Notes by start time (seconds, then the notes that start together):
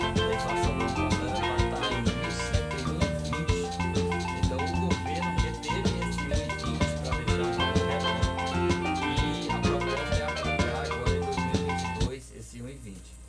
Already playing: F2
0.00 F1 A3 F4 A4 C5 A5, closed hi-hat, low agogo, shekere
0.16 F1 A4 C5, snare, closed hi-hat, shekere
0.21 A3
0.32 F2 F4 G5, closed hi-hat, low agogo
0.39 shekere
0.48 F4 A4 A5, closed hi-hat, low agogo
0.53 F3, shekere
0.63 F1 F2 C4 G4, kick, closed hi-hat, shekere
0.69 C3
0.80 F4 G5, closed hi-hat, low agogo
0.88 shekere
0.95 F1 C3 A3 D#4 G4 A5, closed hi-hat
1.11 F1 F2, snare, closed hi-hat, low agogo, shekere
1.28 G2 G5, closed hi-hat
1.34 F4 A4, shekere
1.40 F3 F4 A#4 A5, closed hi-hat
1.44 A2 F3, low agogo
1.58 A#1 A#2 A#4, kick, closed hi-hat, low agogo, shekere
1.75 D4, closed hi-hat, shekere
1.81 G#3 G#4 C5, shekere
1.90 A#1 F3 G3 G4 G#4 A#4, closed hi-hat, low agogo, shekere
2.06 A#1 A#3 D4 A#4 D5, snare, closed hi-hat, shekere
2.23 F2 G#4, closed hi-hat, low agogo
2.30 shekere
2.39 D4, closed hi-hat, low agogo
2.45 shekere
2.54 D#2 D#3 D5, kick, closed hi-hat, shekere
2.71 G4, closed hi-hat, low agogo
2.78 shekere
2.85 D#2 A#3 G4 D6, closed hi-hat
3.01 D#2 C3 D5, snare, closed hi-hat, low agogo, shekere
3.19 D3, closed hi-hat
3.25 shekere
3.33 D#3 D6, closed hi-hat, low agogo
3.48 F2 A4, kick, closed hi-hat, low agogo, shekere
3.64 C4 G5, closed hi-hat, shekere
3.71 shekere
3.79 F2 F3 A5, closed hi-hat, low agogo, shekere
3.83 G4
3.94 F2 A4, snare, closed hi-hat, shekere
3.99 muted nylon-string guitar stroke
4.10 C3 F4 G5, closed hi-hat, low agogo
4.20 G4, shekere
4.25 A5, closed hi-hat, low agogo
4.31 C4
4.36 shekere
4.43 F2, kick, closed hi-hat, shekere
4.59 C4 G5, closed hi-hat, low agogo
4.67 shekere
4.74 F2 F3 A5, muted nylon-string guitar stroke, closed hi-hat
4.90 F2 C4, snare, closed hi-hat, low agogo, shekere
5.06 G5, closed hi-hat
5.10 C3 G4
5.15 shekere
5.21 A5, closed hi-hat, low agogo
5.27 C4
5.37 A#1 A#2 A#4, kick, closed hi-hat, low agogo, shekere
5.47 shekere
5.54 D4, closed hi-hat
5.63 shekere
5.68 A#1 F3 G#4 A#5, closed hi-hat, low agogo, shekere
5.84 A#1 A#4, snare, closed hi-hat, shekere
6.02 F2 G#4, closed hi-hat, low agogo
6.11 shekere
6.18 D4, closed hi-hat, low agogo, shekere
6.31 D#2 D5, kick, closed hi-hat
6.35 D#3, shekere
6.43 shekere
6.49 G4, closed hi-hat, low agogo
6.59 shekere
6.64 D#2 A#3 F4 D6, closed hi-hat
6.74 G4, shekere
6.80 D#2 C3 D5, snare, closed hi-hat, low agogo, shekere
6.90 shekere
6.96 D3, closed hi-hat
7.04 shekere
7.11 D#3 D6, kick, closed hi-hat, low agogo, shekere
7.27 F2 F3 F4 A4, kick, closed hi-hat, low agogo, shekere
7.42 G5, closed hi-hat, shekere
7.47 C4
7.52 shekere
7.58 F2 F3 A3 G4 A4 C5 A5, closed hi-hat, low agogo
7.74 F2 A4, snare, closed hi-hat, shekere
7.78 C4
7.90 C3 G5, closed hi-hat, low agogo
7.95 G4
8.00 shekere
8.04 A3 A4 C5 A5, closed hi-hat, low agogo
8.11 C4
8.16 shekere
8.22 F2, kick, closed hi-hat, shekere
8.37 G5, closed hi-hat, low agogo
8.42 C4
8.46 shekere
8.51 F2 F3 F4 A4 A5, closed hi-hat
8.56 F3 G4
8.70 F2, snare, closed hi-hat, low agogo, shekere
8.82 D#3 D#4 G4 G5, closed hi-hat
8.88 C3 C4
8.95 G4, shekere
9.00 D3 D4 A5, closed hi-hat, low agogo
9.05 C4
9.16 A#1 A#2 A#4, kick, closed hi-hat, low agogo, shekere
9.34 D4, closed hi-hat, shekere
9.42 shekere
9.49 A#1 F3 F4 A#5, closed hi-hat, low agogo, shekere
9.63 A#1 A#2 F3 F4 G#4 A#4, snare, closed hi-hat, shekere
9.80 C3, closed hi-hat, low agogo
9.86 G#3 G#4 C5, shekere
9.95 D3 A#3 A#4 D5, closed hi-hat, low agogo
10.06 shekere
10.12 D#2 D#3 D5, kick, closed hi-hat, shekere
10.28 G4, closed hi-hat, low agogo
10.35 C4 C5 D#5, shekere
10.43 D#2 A#3 D4 G4 D5 F5 D6, closed hi-hat
10.58 D#2 A#3 F4 A#4 D5 D#5, snare, closed hi-hat, low agogo, shekere
10.68 G4
10.75 A#2 G4, closed hi-hat
10.85 shekere
10.91 G4 D6, closed hi-hat, low agogo
11.06 F2 A4, kick, closed hi-hat, low agogo, shekere
11.22 C4 G5, closed hi-hat
11.32 shekere
11.37 F2 F3 G4 A5, closed hi-hat, low agogo, shekere
11.52 F2 C4 A4, snare, closed hi-hat, shekere
11.68 C3 G4 G5, closed hi-hat, low agogo
11.78 shekere
11.84 C4 A5, closed hi-hat, low agogo
11.95 shekere
12.00 F2, kick, closed hi-hat, shekere